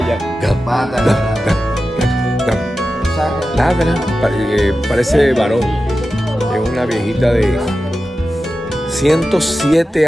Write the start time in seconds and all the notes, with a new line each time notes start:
Already playing: E2 E3 E4 A4
0.19 C#4 E4 G#4
0.47 B1 B2
0.71 C#4 E4 G#4
0.96 A1 A3 C#5 E5
1.22 E4 A4 C#5
1.36 B4 D5
1.49 A1 E3 A4 C#5
1.73 E4 G#4 A4 B4 C#5
1.99 B1 B3 D5 F#5
2.23 F#4 B4 D5
2.39 C#5 E5
2.50 D#2 F#3 B4 D5
2.76 F#4 A4 B4 C#5 D5
3.02 E2 E3 G#4 C#5
3.27 D4 E4 G#4
3.42 G#4 B4
3.54 A#1 B3 E4 G#4
3.69 F#4 A4
3.80 D4 E4 G#4 B4
3.95 F#4 A4
4.01 G#4 B4
4.07 A1 A3 F#4 A4
4.32 E4 A4 C#5
4.57 C#2 E3 B4
4.84 E4 A4 C#5
5.08 D2 D3
5.35 D4 F#4 A4
5.60 B1 A3 G#4
5.87 D4 F#4 A4
5.97 A4
6.04 A4
6.10 A1 A3 A4
6.18 A4
6.27 A4
6.37 E4 A4 B4 C#5
6.63 E2 E3 C#5
6.90 E4 A4 B4 C#5
7.15 B1 B3
7.40 F#4 G#4 B4 D5
7.67 F#2 F#3 A4
7.91 F#4 B4 D5
8.17 E2 E3
8.42 E4 G#4 A4 B4 C#5
8.67 C#2 B2 G#4
8.71 B4
8.93 E4 G#4 B4
9.09 A4 C#5
9.21 D2 D3 A4 D5
9.46 D4 F#4 A4
9.60 C#5 E5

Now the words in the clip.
ella. Va a también. Pero saca. Ladra, pa- eh, parece varón. Es una viejita de 107